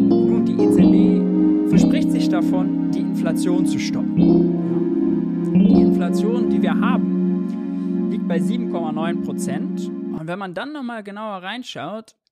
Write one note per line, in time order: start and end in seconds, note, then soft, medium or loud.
0.00 0.74 A#2 medium
0.00 0.75 F#3 medium
0.00 0.80 G#3 medium
0.00 0.82 C#4 medium
0.11 0.56 A#3 medium
0.11 0.56 F4 medium
0.59 0.83 D#4 medium
0.59 1.04 G#4 medium
0.79 1.76 F#3 medium
0.79 1.74 G#3 medium
0.79 1.77 A#3 medium
0.79 1.78 C4 medium
0.84 1.79 D#4 medium
1.73 4.13 F3 medium
1.73 4.14 G#3 medium
1.78 4.15 B3 medium
1.78 4.16 C#4 medium
1.83 4.18 D#4 medium
4.17 5.63 F3 medium
4.17 5.59 G#3 soft
4.17 5.64 B3 medium
4.17 5.65 C#4 soft
4.22 4.27 E4 soft
4.29 5.69 F4 medium
5.55 9.26 F#3 medium
5.60 9.31 G#3 medium
5.65 9.35 A#3 medium
5.70 9.41 C#4 medium
5.75 9.46 F4 medium